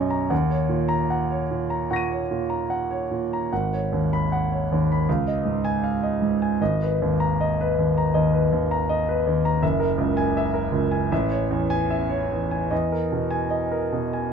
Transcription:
0.00 0.34 F#2 medium
0.00 0.34 C#5 medium
0.00 0.34 D#5 medium
0.00 0.10 A#5 medium
0.00 0.29 C#6 soft
0.00 0.30 A#6 soft
0.00 0.31 D#7 soft
0.10 0.30 A#5 soft
0.30 1.86 D#2 soft
0.30 0.62 F#5 soft
0.50 0.82 C#5 soft
0.69 1.02 A#2 soft
0.89 1.21 A#5 medium
1.10 1.42 F#5 soft
1.30 1.62 C#5 soft
1.51 1.83 A#2 soft
1.70 2.02 A#5 soft
1.91 2.22 A#2 soft
1.91 2.22 F#5 soft
1.91 3.47 C#6 soft
1.91 3.49 A#6 soft
1.96 3.50 D#7 soft
2.11 2.42 C#5 soft
2.31 2.62 A#2 soft
2.50 2.82 A#5 soft
2.70 3.02 F#5 soft
2.91 3.23 C#5 soft
3.11 3.44 A#2 soft
3.33 3.52 A#5 soft
3.53 5.04 G#1 soft
3.53 3.84 F#5 soft
3.73 4.04 C#5 soft
3.92 4.24 D#2 soft
4.13 4.44 B5 medium
4.32 4.62 F#5 soft
4.52 4.81 C#5 soft
4.72 5.01 D#2 soft
4.92 5.09 B5 soft
5.09 6.57 C#2 medium
5.09 5.38 F5 soft
5.27 5.57 D#5 soft
5.45 5.75 G#2 soft
5.64 5.95 G#5 medium
5.84 6.14 F5 soft
6.03 6.34 D#5 soft
6.22 6.53 G#2 soft
6.42 6.61 G#5 soft
6.61 8.10 G#1 soft
6.61 6.92 D#5 soft
6.82 7.12 B4 soft
7.02 7.32 D#2 soft
7.20 7.50 A#5 medium
7.41 7.70 D#5 soft
7.61 7.89 B4 soft
7.79 8.07 D#2 soft
7.98 8.26 A#5 soft
8.14 8.44 D#2 soft
8.14 8.44 D#5 soft
8.33 8.63 B4 soft
8.52 8.81 D#2 soft
8.71 9.00 A#5 medium
8.89 9.18 D#5 medium
9.09 9.37 B4 soft
9.27 9.55 D#2 soft
9.45 9.63 A#5 medium
9.63 11.08 F#1 medium
9.63 9.92 E5 soft
9.80 10.10 A#4 soft
9.98 10.28 C#2 medium
10.17 10.47 G#5 medium
10.37 10.66 E5 medium
10.54 10.84 A#4 soft
10.72 11.03 C#2 soft
10.91 11.11 G#5 soft
11.12 12.67 A1 medium
11.12 11.43 E5 soft
11.31 11.62 C#5 soft
11.51 11.82 E2 soft
11.70 12.02 G#5 medium
11.90 12.22 E5 soft
12.09 12.42 C#5 soft
12.32 12.64 E2 soft
12.51 12.71 G#5 soft
12.71 14.28 E2 soft
12.71 13.03 D#5 soft
12.92 13.24 A#4 soft
13.12 13.44 B2 soft
13.31 13.63 G#5 medium
13.50 13.83 D#5 soft
13.72 14.04 A#4 soft
13.92 14.24 B2 soft
14.13 14.32 G#5 soft

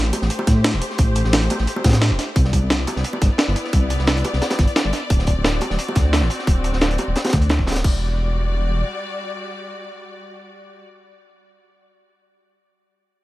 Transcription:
0.00 0.12 A1 medium
0.00 2.33 A3 medium
0.00 2.33 G4 medium
0.00 2.33 C5 medium
0.13 closed hi-hat medium
0.13 high bongo medium
0.22 0.29 A1 medium
0.22 snare medium
0.30 closed hi-hat medium
0.39 high bongo medium
0.47 0.75 A2 loud
0.47 kick loud
0.47 snare soft
0.47 closed hi-hat medium
0.64 snare loud
0.64 closed hi-hat medium
0.73 0.81 E1 medium
0.73 snare soft
0.82 closed hi-hat medium
0.90 snare soft
0.98 1.23 A1 loud
0.98 kick loud
0.98 closed hi-hat medium
1.15 closed hi-hat medium
1.25 1.49 A1 medium
1.25 snare soft
1.33 snare loud
1.33 closed hi-hat medium
1.43 closed hi-hat soft
1.50 closed hi-hat medium
1.50 high bongo medium
1.58 1.67 A1 medium
1.58 snare soft
1.67 closed hi-hat medium
1.76 high bongo medium
1.84 2.12 A2 loud
1.84 kick loud
1.84 snare medium
1.84 closed hi-hat medium
1.89 snare medium
1.89 closed hi-hat medium
1.93 snare loud
1.93 closed hi-hat medium
2.01 snare loud
2.01 closed hi-hat medium
2.11 2.18 E1 medium
2.19 snare soft
2.19 closed hi-hat medium
2.36 2.60 C2 medium
2.36 5.07 B3 medium
2.36 5.07 E4 medium
2.36 7.80 D5 medium
2.36 kick loud
2.36 closed hi-hat medium
2.45 snare soft
2.53 kick medium
2.53 closed hi-hat medium
2.62 2.86 C2 medium
2.70 snare loud
2.70 closed hi-hat medium
2.87 closed hi-hat medium
2.87 high bongo medium
2.96 3.04 C2 medium
2.96 snare medium
3.04 closed hi-hat medium
3.13 high bongo medium
3.22 3.30 G1 loud
3.22 kick loud
3.22 snare soft
3.22 closed hi-hat medium
3.38 snare loud
3.38 closed hi-hat medium
3.48 3.55 G1 medium
3.48 snare soft
3.56 closed hi-hat medium
3.65 snare soft
3.73 3.98 C2 medium
3.73 kick loud
3.73 closed hi-hat medium
3.90 closed hi-hat medium
3.99 4.23 C2 medium
3.99 snare soft
4.07 snare loud
4.07 closed hi-hat medium
4.17 closed hi-hat soft
4.24 closed hi-hat medium
4.24 high bongo medium
4.33 4.41 C2 medium
4.33 snare soft
4.42 snare loud
4.42 closed hi-hat medium
4.50 snare medium
4.50 closed hi-hat medium
4.50 high bongo medium
4.59 4.67 G1 medium
4.59 kick loud
4.59 snare soft
4.59 closed hi-hat medium
4.68 closed hi-hat soft
4.76 snare loud
4.76 closed hi-hat medium
4.85 4.92 G1 medium
4.93 snare soft
4.93 closed hi-hat medium
5.10 5.35 D1 loud
5.10 7.82 C4 medium
5.10 7.82 F#4 medium
5.10 kick loud
5.10 closed hi-hat medium
5.19 snare soft
5.27 kick medium
5.27 closed hi-hat medium
5.36 5.60 D1 medium
5.44 snare loud
5.44 closed hi-hat medium
5.61 closed hi-hat medium
5.61 high bongo medium
5.70 5.78 D1 medium
5.70 snare soft
5.79 closed hi-hat medium
5.88 high bongo medium
5.95 6.23 D2 medium
5.95 kick medium
5.95 snare soft
5.95 closed hi-hat medium
6.13 snare loud
6.13 closed hi-hat medium
6.22 6.29 A1 medium
6.22 snare soft
6.30 closed hi-hat medium
6.39 snare soft
6.47 6.72 D1 medium
6.47 kick loud
6.47 closed hi-hat medium
6.64 closed hi-hat medium
6.73 6.97 D1 medium
6.73 snare soft
6.81 snare loud
6.81 closed hi-hat medium
6.91 closed hi-hat soft
6.98 closed hi-hat medium
6.98 high bongo medium
7.08 7.15 D1 medium
7.16 snare loud
7.16 closed hi-hat medium
7.25 snare medium
7.25 closed hi-hat medium
7.25 high bongo medium
7.29 snare medium
7.29 closed hi-hat medium
7.32 7.60 D2 loud
7.32 kick medium
7.32 snare soft
7.32 closed hi-hat medium
7.42 closed hi-hat soft
7.49 snare loud
7.49 closed hi-hat medium
7.59 7.83 D1 medium
7.59 kick medium
7.67 snare medium
7.67 snare soft
7.67 closed hi-hat medium
7.72 snare medium
7.72 closed hi-hat medium
7.75 snare medium
7.75 closed hi-hat medium
7.84 8.83 E1 medium
7.84 10.83 G3 medium
7.84 10.83 F#4 medium
7.84 10.83 D5 medium
7.84 kick loud
7.84 crash medium

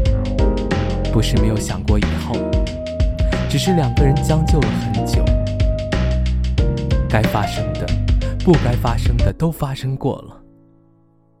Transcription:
0.00 1.01 C5 medium
0.05 0.68 G1 medium
0.05 kick loud
0.05 closed hi-hat medium
0.25 closed hi-hat medium
0.38 0.46 G3 medium
0.38 1.31 D#4 medium
0.38 1.32 G4 medium
0.38 1.32 A#4 medium
0.38 0.69 A#5 medium
0.38 kick medium
0.38 closed hi-hat medium
0.44 1.34 G#3 medium
0.57 closed hi-hat medium
0.71 1.34 F1 medium
0.71 1.02 G5 medium
0.71 snare loud
0.71 closed hi-hat medium
0.90 closed hi-hat medium
1.04 1.35 D#5 medium
1.04 closed hi-hat medium
1.23 closed hi-hat soft
1.35 1.99 C#2 loud
1.35 1.60 F#3 medium
1.35 1.61 D#4 medium
1.35 1.61 E4 medium
1.35 1.61 B4 medium
1.35 kick loud
1.35 closed hi-hat medium
1.57 closed hi-hat medium
1.69 closed hi-hat medium
1.88 kick medium
1.88 closed hi-hat medium
2.02 2.64 D#2 loud
2.02 snare loud
2.02 closed hi-hat medium
2.21 closed hi-hat medium
2.33 2.58 F#3 medium
2.33 2.59 D#4 medium
2.33 2.59 E4 medium
2.33 2.60 A#4 medium
2.33 3.61 D#5 medium
2.33 closed hi-hat medium
2.53 kick medium
2.53 closed hi-hat medium
2.67 3.30 E2 medium
2.67 closed hi-hat medium
2.86 closed hi-hat medium
3.00 kick medium
3.00 closed hi-hat medium
3.19 kick medium
3.19 closed hi-hat medium
3.32 3.95 B1 medium
3.32 snare loud
3.32 closed hi-hat medium
3.51 closed hi-hat soft
3.65 4.92 G5 loud
3.65 closed hi-hat medium
3.83 closed hi-hat soft
3.97 4.60 C2 medium
3.97 4.90 F3 medium
3.97 4.90 D4 medium
3.97 4.90 D#4 medium
3.97 4.91 A#4 medium
3.97 kick loud
3.97 closed hi-hat medium
4.16 closed hi-hat medium
4.29 closed hi-hat medium
4.48 kick medium
4.48 closed hi-hat medium
4.62 5.25 A#1 loud
4.62 snare loud
4.62 closed hi-hat medium
4.81 closed hi-hat medium
4.94 5.20 F3 medium
4.94 5.20 D4 medium
4.94 5.21 D#4 medium
4.94 5.21 A#4 medium
4.94 5.05 F5 medium
4.94 closed hi-hat medium
5.13 6.09 D#5 medium
5.13 kick medium
5.13 closed hi-hat medium
5.27 5.90 G1 loud
5.27 kick loud
5.27 closed hi-hat medium
5.47 closed hi-hat medium
5.60 kick medium
5.60 closed hi-hat medium
5.79 closed hi-hat medium
5.92 6.56 B1 loud
5.92 snare loud
5.92 closed hi-hat medium
6.11 closed hi-hat soft
6.26 closed hi-hat medium
6.44 closed hi-hat soft
6.57 7.21 C2 medium
6.57 7.52 D#3 medium
6.57 7.52 F3 medium
6.57 7.52 A#3 soft
6.57 7.53 D4 medium
6.57 6.89 A#4 medium
6.57 kick loud
6.57 closed hi-hat medium
6.77 closed hi-hat medium
6.91 7.25 C5 medium
6.91 kick medium
6.91 closed hi-hat medium
7.10 closed hi-hat medium
7.24 7.86 A#1 medium
7.24 7.29 D5 medium
7.24 snare loud
7.24 closed hi-hat medium
7.43 7.56 F5 loud
7.43 closed hi-hat soft
7.56 7.86 D3 soft
7.56 7.86 D#3 soft
7.56 7.86 F3 soft
7.56 7.86 A#3 soft
7.56 8.24 D#5 loud
7.56 closed hi-hat medium
7.75 closed hi-hat medium
7.88 8.51 G1 loud
7.88 closed hi-hat medium
8.08 kick medium
8.08 closed hi-hat medium
8.21 8.29 C5 medium
8.21 closed hi-hat medium
8.40 closed hi-hat medium
8.54 8.85 G#1 medium
8.54 snare loud
8.54 closed hi-hat medium
8.73 closed hi-hat soft
8.87 9.18 E1 medium
8.87 closed hi-hat medium
9.05 kick medium
9.05 closed hi-hat soft
9.19 9.29 F1 loud
9.19 9.29 D5 medium
9.19 kick loud
9.19 closed hi-hat loud

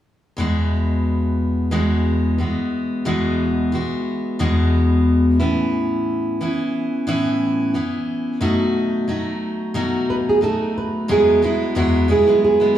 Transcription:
0.37 1.70 E2 medium
0.37 1.70 B2 medium
0.37 1.71 E3 medium
0.37 1.71 G#3 medium
0.37 1.72 B3 medium
0.37 1.71 F#4 medium
1.71 2.39 E2 medium
1.71 2.39 B2 medium
1.71 2.38 E3 medium
1.71 2.38 G#3 medium
1.71 2.40 B3 medium
1.71 2.39 F#4 medium
2.38 3.05 E3 soft
2.38 3.05 G#3 soft
2.38 3.06 B3 soft
2.38 3.06 F#4 soft
3.05 3.73 E2 medium
3.05 3.73 B2 medium
3.05 3.72 E3 medium
3.05 3.72 G#3 medium
3.05 3.74 B3 medium
3.05 3.74 F#4 medium
3.72 4.39 E3 soft
3.72 4.39 G#3 medium
3.72 4.40 B3 soft
3.72 4.39 F#4 medium
4.39 5.40 E2 medium
4.39 5.40 B2 medium
4.39 5.41 E3 medium
4.39 5.40 G#3 medium
4.39 5.40 B3 medium
4.39 5.39 F#4 medium
5.40 6.41 A2 soft
5.40 6.39 E3 soft
5.40 6.41 B3 medium
5.40 6.41 C#4 medium
5.40 6.40 E4 medium
6.41 7.06 E3 soft
6.41 7.07 B3 medium
6.41 7.07 C#4 medium
6.41 7.07 E4 medium
7.07 7.74 A2 medium
7.07 7.73 E3 medium
7.07 7.75 B3 medium
7.07 7.75 C#4 medium
7.07 7.75 E4 medium
7.74 8.40 E3 soft
7.74 8.41 B3 soft
7.74 8.41 C#4 soft
7.74 8.41 E4 medium
8.41 9.08 B2 medium
8.41 9.07 F#3 medium
8.41 9.07 A3 medium
8.41 9.08 D#4 medium
8.41 9.10 F#4 medium
9.08 9.75 F#3 soft
9.08 9.74 A3 medium
9.08 9.75 D#4 medium
9.08 9.76 F#4 medium
9.74 10.42 B2 medium
9.74 10.41 F#3 medium
9.74 10.41 A3 medium
9.74 10.42 D#4 medium
9.74 10.43 F#4 medium
10.10 10.15 B4 medium
10.29 10.43 G#4 medium
10.41 11.09 F#3 soft
10.41 11.09 A3 soft
10.41 11.09 D#4 soft
10.41 11.09 F#4 medium
10.41 10.77 A4 medium
10.78 11.08 B4 medium
11.08 11.42 E2 medium
11.08 11.43 B2 medium
11.08 11.41 F#3 medium
11.08 11.42 G#3 medium
11.08 11.43 B3 medium
11.08 11.43 E4 medium
11.08 11.45 G#4 medium
11.42 11.75 F#3 soft
11.42 11.75 G#3 medium
11.42 11.75 B3 medium
11.42 11.76 E4 medium
11.42 11.78 E4 medium
11.75 12.09 E2 medium
11.75 12.09 B2 medium
11.75 12.07 F#3 medium
11.75 12.08 G#3 medium
11.75 12.09 B3 medium
11.75 12.10 E4 medium
11.75 12.09 F#4 medium
12.08 12.27 F#3 soft
12.08 12.27 G#3 medium
12.08 12.27 B3 medium
12.08 12.26 E4 medium
12.08 12.43 G#4 medium
12.27 12.61 F#3 soft
12.27 12.60 G#3 soft
12.27 12.60 B3 soft
12.27 12.59 E4 soft
12.45 12.77 G#4 medium
12.60 12.74 F#3 soft
12.60 12.75 G#3 soft
12.60 12.76 B3 soft
12.60 12.76 E4 soft

